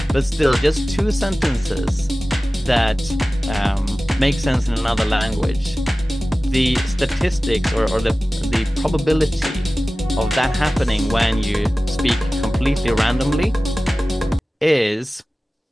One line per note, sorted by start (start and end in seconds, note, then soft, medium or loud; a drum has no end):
0.10 0.13 C#4 medium
0.10 kick loud
0.10 closed hi-hat medium
0.10 tambourine soft
0.21 0.31 F#1 medium
0.21 0.26 F#3 medium
0.21 closed hi-hat medium
0.21 tambourine soft
0.32 0.43 F#1 loud
0.32 0.35 E3 medium
0.32 open hi-hat loud
0.32 tambourine medium
0.43 0.54 F#1 medium
0.43 0.46 C#4 medium
0.43 closed hi-hat medium
0.43 tambourine soft
0.54 0.59 F#3 medium
0.54 kick loud
0.54 clap loud
0.54 closed hi-hat medium
0.54 tambourine soft
0.66 0.76 F#1 medium
0.66 0.68 E3 medium
0.66 closed hi-hat medium
0.66 tambourine soft
0.76 0.87 F#1 loud
0.76 0.79 C#4 medium
0.76 open hi-hat loud
0.76 tambourine medium
0.88 0.98 F#1 medium
0.88 0.93 F#3 medium
0.88 closed hi-hat medium
0.88 tambourine soft
0.99 1.02 E3 medium
0.99 kick loud
0.99 closed hi-hat medium
0.99 tambourine soft
1.10 1.20 F#1 medium
1.10 1.13 C#4 medium
1.10 closed hi-hat medium
1.10 tambourine soft
1.21 1.32 F#1 loud
1.21 1.26 F#3 medium
1.21 open hi-hat loud
1.21 tambourine medium
1.32 1.43 F#1 medium
1.32 1.35 E3 medium
1.32 closed hi-hat medium
1.32 tambourine soft
1.43 1.46 C#4 medium
1.43 kick loud
1.43 clap loud
1.43 closed hi-hat medium
1.43 tambourine soft
1.55 1.65 F#1 medium
1.55 1.59 F#3 medium
1.55 closed hi-hat medium
1.55 tambourine soft
1.65 1.76 F#1 loud
1.65 1.68 E3 medium
1.65 open hi-hat loud
1.65 tambourine medium
1.77 1.87 F#1 medium
1.77 1.80 C#4 medium
1.77 closed hi-hat medium
1.77 tambourine soft
1.88 1.92 F#3 medium
1.88 kick loud
1.88 closed hi-hat medium
1.88 tambourine soft
1.99 2.09 F#1 medium
1.99 2.02 E3 medium
1.99 closed hi-hat medium
1.99 tambourine soft
2.10 2.21 F#1 loud
2.10 2.13 C#4 medium
2.10 open hi-hat loud
2.10 tambourine medium
2.21 2.32 F#1 medium
2.21 2.26 F#3 medium
2.21 closed hi-hat medium
2.21 tambourine soft
2.32 2.35 E3 medium
2.32 kick loud
2.32 clap loud
2.32 closed hi-hat medium
2.32 tambourine soft
2.43 2.54 F#1 medium
2.43 2.46 C#4 medium
2.43 closed hi-hat medium
2.43 tambourine soft
2.54 2.65 F#1 loud
2.54 2.59 F#3 medium
2.54 open hi-hat loud
2.54 tambourine medium
2.65 2.76 F#1 medium
2.65 2.68 E3 medium
2.65 closed hi-hat medium
2.65 tambourine soft
2.76 2.79 C#4 medium
2.76 kick loud
2.76 closed hi-hat medium
2.76 tambourine soft
2.88 2.98 F#1 medium
2.88 2.92 F#3 medium
2.88 closed hi-hat medium
2.88 tambourine soft
2.98 3.09 F#1 loud
2.98 3.02 E3 medium
2.98 open hi-hat loud
2.98 tambourine medium
3.10 3.21 F#1 medium
3.10 3.13 C#4 medium
3.10 closed hi-hat medium
3.10 tambourine soft
3.21 3.26 F#3 medium
3.21 kick loud
3.21 clap loud
3.21 closed hi-hat medium
3.21 tambourine soft
3.32 3.42 F#1 medium
3.32 3.35 E3 medium
3.32 closed hi-hat medium
3.32 tambourine soft
3.43 3.54 F#1 loud
3.43 3.46 C#4 medium
3.43 open hi-hat loud
3.43 tambourine medium
3.55 3.65 F#1 medium
3.55 3.59 F#3 medium
3.55 clap medium
3.55 closed hi-hat medium
3.55 tambourine soft
3.65 3.68 E3 medium
3.65 kick loud
3.65 closed hi-hat medium
3.65 tambourine soft
3.77 3.87 F#1 medium
3.77 3.80 C#4 medium
3.77 closed hi-hat medium
3.77 tambourine soft
3.87 3.98 F#1 loud
3.87 3.92 F#3 medium
3.87 open hi-hat loud
3.87 tambourine medium
3.99 4.10 F#1 medium
3.99 4.02 E3 medium
3.99 closed hi-hat medium
3.99 tambourine soft
4.10 4.13 C#4 medium
4.10 kick loud
4.10 clap loud
4.10 closed hi-hat medium
4.10 tambourine soft
4.21 4.31 F#1 medium
4.21 4.26 F#3 medium
4.21 closed hi-hat medium
4.21 tambourine soft
4.32 4.43 F#1 loud
4.32 4.35 E3 medium
4.32 open hi-hat medium
4.32 tambourine medium
4.43 4.54 F#1 medium
4.43 4.46 C#4 medium
4.43 closed hi-hat medium
4.43 tambourine soft
4.54 4.59 F#3 medium
4.54 kick loud
4.54 closed hi-hat medium
4.54 tambourine soft
4.66 4.76 F#1 medium
4.66 4.68 E3 medium
4.66 closed hi-hat medium
4.66 tambourine soft
4.76 4.87 F#1 loud
4.76 4.79 C#4 medium
4.76 open hi-hat loud
4.76 tambourine medium
4.88 4.98 F#1 medium
4.88 4.93 F#3 medium
4.88 closed hi-hat medium
4.88 tambourine soft
4.99 5.02 E3 medium
4.99 kick loud
4.99 clap loud
4.99 closed hi-hat medium
4.99 tambourine soft
5.10 5.20 F#1 medium
5.10 5.13 C#4 medium
5.10 closed hi-hat medium
5.10 tambourine soft
5.21 5.32 F#1 loud
5.21 5.26 F#3 medium
5.21 open hi-hat medium
5.21 tambourine medium
5.32 5.43 F#1 medium
5.32 5.35 E3 medium
5.32 closed hi-hat medium
5.32 tambourine soft
5.43 5.46 C#4 medium
5.43 kick loud
5.43 closed hi-hat medium
5.43 tambourine soft
5.55 5.65 F#1 medium
5.55 5.59 F#3 medium
5.55 closed hi-hat medium
5.55 tambourine soft
5.65 5.76 F#1 loud
5.65 5.68 E3 medium
5.65 open hi-hat loud
5.65 tambourine medium
5.77 5.87 F#1 medium
5.77 5.80 C#4 medium
5.77 closed hi-hat medium
5.77 tambourine soft
5.88 5.93 F#3 medium
5.88 kick loud
5.88 clap loud
5.88 closed hi-hat medium
5.88 tambourine soft
5.99 6.09 F#1 medium
5.99 6.02 E3 medium
5.99 closed hi-hat medium
5.99 tambourine soft
6.10 6.21 F#1 loud
6.10 6.13 C#4 medium
6.10 open hi-hat medium
6.10 tambourine medium
6.21 6.32 F#1 medium
6.21 6.26 F#3 medium
6.21 closed hi-hat medium
6.21 tambourine soft
6.32 6.35 E3 medium
6.32 kick loud
6.32 closed hi-hat medium
6.32 tambourine soft
6.43 6.54 F#1 medium
6.43 6.46 C#4 medium
6.43 closed hi-hat medium
6.43 tambourine soft
6.54 6.65 F#1 loud
6.54 6.59 F#3 medium
6.54 open hi-hat loud
6.54 tambourine medium
6.66 6.76 F#1 medium
6.66 6.68 E3 medium
6.66 closed hi-hat medium
6.66 tambourine soft
6.76 6.79 C#4 medium
6.76 kick loud
6.76 clap loud
6.76 closed hi-hat medium
6.76 tambourine soft
6.88 6.98 F#1 medium
6.88 6.93 F#3 medium
6.88 closed hi-hat medium
6.88 tambourine soft
6.99 7.10 F#1 loud
6.99 7.02 E3 medium
6.99 open hi-hat medium
6.99 tambourine medium
7.10 7.21 F#1 medium
7.10 7.13 C#4 medium
7.10 clap medium
7.10 closed hi-hat medium
7.10 tambourine soft
7.21 7.26 F#3 medium
7.21 kick loud
7.21 closed hi-hat medium
7.21 tambourine soft
7.32 7.43 F#1 medium
7.32 7.35 E3 medium
7.32 closed hi-hat medium
7.32 tambourine soft
7.43 7.54 F#1 loud
7.43 7.46 C#4 medium
7.43 open hi-hat loud
7.43 tambourine medium
7.55 7.65 F#1 medium
7.55 7.59 F#3 medium
7.55 closed hi-hat medium
7.55 tambourine soft
7.65 7.68 E3 medium
7.65 kick loud
7.65 clap loud
7.65 closed hi-hat medium
7.65 tambourine soft
7.77 7.87 F#1 medium
7.77 7.80 C#4 medium
7.77 closed hi-hat medium
7.77 tambourine soft
7.87 7.98 F#1 loud
7.87 7.92 F#3 medium
7.87 open hi-hat medium
7.87 tambourine medium
7.99 8.09 F#1 medium
7.99 8.02 E3 medium
7.99 closed hi-hat medium
7.99 tambourine soft
8.10 8.13 C#4 medium
8.10 kick loud
8.10 closed hi-hat medium
8.10 tambourine soft
8.21 8.31 F#1 medium
8.21 8.26 F#3 medium
8.21 closed hi-hat medium
8.21 tambourine soft
8.32 8.43 F#1 loud
8.32 8.35 E3 medium
8.32 open hi-hat loud
8.32 tambourine medium
8.43 8.54 F#1 medium
8.43 8.46 C#4 medium
8.43 closed hi-hat medium
8.43 tambourine soft
8.54 8.59 F#3 medium
8.54 kick loud
8.54 clap loud
8.54 closed hi-hat medium
8.54 tambourine soft
8.66 8.76 F#1 medium
8.66 8.68 E3 medium
8.66 closed hi-hat medium
8.66 tambourine soft
8.76 8.87 F#1 loud
8.76 8.79 C#4 medium
8.76 open hi-hat medium
8.76 tambourine medium
8.88 8.98 F#1 medium
8.88 8.93 F#3 medium
8.88 closed hi-hat medium
8.88 tambourine soft
8.99 9.02 E3 medium
8.99 closed hi-hat medium
8.99 tambourine soft
9.10 9.20 F#1 medium
9.10 9.13 C#4 medium
9.10 closed hi-hat medium
9.10 tambourine soft
9.21 9.32 F#1 loud
9.21 9.26 F#3 medium
9.21 open hi-hat loud
9.21 tambourine medium
9.32 9.43 F#1 medium
9.32 9.35 E3 medium
9.32 closed hi-hat medium
9.32 tambourine soft
9.43 9.46 C#4 medium
9.43 clap loud
9.43 closed hi-hat medium
9.43 tambourine soft
9.54 9.65 F#1 medium
9.54 9.59 F#3 medium
9.54 closed hi-hat medium
9.54 tambourine soft
9.65 9.76 F#1 loud
9.65 9.68 E3 medium
9.65 open hi-hat medium
9.65 tambourine medium
9.77 9.87 F#1 medium
9.77 9.80 C#4 medium
9.77 closed hi-hat medium
9.77 tambourine soft
9.87 9.93 F#3 medium
9.87 closed hi-hat medium
9.87 tambourine soft
9.87 swell medium
9.99 10.09 F#1 medium
9.99 10.02 E3 medium
9.99 closed hi-hat medium
9.99 tambourine soft
10.10 10.21 F#1 loud
10.10 10.13 C#4 medium
10.10 open hi-hat loud
10.10 tambourine medium
10.21 10.32 F#1 medium
10.21 10.26 F#3 medium
10.21 closed hi-hat medium
10.21 tambourine soft
10.32 10.35 E3 medium
10.32 clap loud
10.32 closed hi-hat medium
10.32 tambourine soft
10.43 10.54 F#1 medium
10.43 10.46 C#4 medium
10.43 closed hi-hat medium
10.43 tambourine soft
10.54 10.65 F#1 loud
10.54 10.59 F#3 medium
10.54 open hi-hat medium
10.54 tambourine medium
10.66 10.76 F#1 medium
10.66 10.68 E3 medium
10.66 clap medium
10.66 closed hi-hat medium
10.66 tambourine soft
10.76 10.81 F#3 medium
10.76 14.39 F#3 medium
10.76 14.39 C#4 medium
10.76 kick loud
10.76 closed hi-hat medium
10.76 crash loud
10.76 tambourine soft
10.88 10.98 F#1 medium
10.88 10.91 E3 medium
10.88 cross-stick medium
10.88 closed hi-hat medium
10.88 tambourine soft
10.99 11.09 F#1 loud
10.99 11.02 C#4 medium
10.99 open hi-hat loud
10.99 tambourine medium
11.10 11.21 F#1 medium
11.10 11.15 F#3 medium
11.10 cross-stick medium
11.10 closed hi-hat medium
11.10 tambourine soft
11.21 11.24 E3 medium
11.21 kick loud
11.21 clap loud
11.21 closed hi-hat medium
11.21 tambourine soft
11.32 11.42 F#1 medium
11.32 11.35 C#4 medium
11.32 cross-stick medium
11.32 closed hi-hat medium
11.32 tambourine soft
11.43 11.54 F#1 loud
11.43 11.48 F#3 medium
11.43 open hi-hat loud
11.43 tambourine medium
11.54 11.65 F#1 medium
11.54 11.57 E3 medium
11.54 cross-stick medium
11.54 closed hi-hat medium
11.54 tambourine soft
11.65 11.68 C#4 medium
11.65 kick loud
11.65 closed hi-hat medium
11.65 tambourine soft
11.77 11.87 F#1 medium
11.77 11.81 F#3 medium
11.77 cross-stick medium
11.77 closed hi-hat medium
11.77 tambourine soft
11.87 11.98 F#1 loud
11.87 11.91 E3 medium
11.87 open hi-hat loud
11.87 tambourine medium
11.99 12.09 F#1 medium
11.99 12.02 C#4 medium
11.99 cross-stick medium
11.99 closed hi-hat medium
11.99 tambourine soft
12.10 12.15 F#3 medium
12.10 kick loud
12.10 clap loud
12.10 closed hi-hat medium
12.10 tambourine soft
12.21 12.31 F#1 medium
12.21 12.24 E3 medium
12.21 cross-stick medium
12.21 closed hi-hat medium
12.21 tambourine soft
12.32 12.43 F#1 loud
12.32 12.35 C#4 medium
12.32 open hi-hat medium
12.32 tambourine medium
12.43 12.54 F#1 medium
12.43 12.48 F#3 medium
12.43 cross-stick medium
12.43 closed hi-hat medium
12.43 tambourine soft
12.54 12.57 E3 medium
12.54 kick loud
12.54 closed hi-hat medium
12.54 tambourine soft
12.66 12.76 F#1 medium
12.66 12.68 C#4 medium
12.66 cross-stick loud
12.66 closed hi-hat medium
12.66 tambourine soft
12.76 12.87 F#1 loud
12.76 12.81 F#3 medium
12.76 open hi-hat loud
12.76 tambourine medium
12.88 12.98 F#1 medium
12.88 12.91 E3 medium
12.88 cross-stick medium
12.88 closed hi-hat medium
12.88 tambourine soft
12.99 13.02 C#4 medium
12.99 kick loud
12.99 clap loud
12.99 closed hi-hat medium
12.99 tambourine soft
13.10 13.20 F#1 medium
13.10 13.15 F#3 medium
13.10 cross-stick medium
13.10 closed hi-hat medium
13.10 tambourine soft
13.21 13.32 F#1 loud
13.21 13.24 E3 medium
13.21 open hi-hat loud
13.21 tambourine medium
13.32 13.43 F#1 medium
13.32 13.35 C#4 medium
13.32 cross-stick medium
13.32 closed hi-hat medium
13.32 tambourine soft
13.43 13.48 F#3 medium
13.43 kick loud
13.43 closed hi-hat medium
13.43 tambourine soft
13.54 13.65 F#1 medium
13.54 13.57 E3 medium
13.54 cross-stick medium
13.54 closed hi-hat medium
13.54 tambourine soft
13.65 13.76 F#1 loud
13.65 13.68 C#4 medium
13.65 open hi-hat loud
13.65 tambourine medium
13.77 13.87 F#1 medium
13.77 13.81 F#3 medium
13.77 cross-stick medium
13.77 closed hi-hat medium
13.77 tambourine soft
13.87 13.90 E3 medium
13.87 kick loud
13.87 clap loud
13.87 closed hi-hat medium
13.87 tambourine soft
13.99 14.09 F#1 medium
13.99 14.02 C#4 medium
13.99 cross-stick medium
13.99 closed hi-hat medium
13.99 tambourine soft
14.10 14.21 F#1 loud
14.10 14.15 F#3 medium
14.10 open hi-hat loud
14.10 tambourine medium
14.21 14.32 F#1 medium
14.21 14.24 E3 medium
14.21 cross-stick loud
14.21 closed hi-hat medium
14.21 tambourine soft
14.32 14.35 C#4 medium
14.32 kick loud
14.32 closed hi-hat medium
14.32 tambourine soft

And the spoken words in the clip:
But still just two sentences that um, make sense in another language. The statistics or, or the the probability of that happening when you speak completely randomly is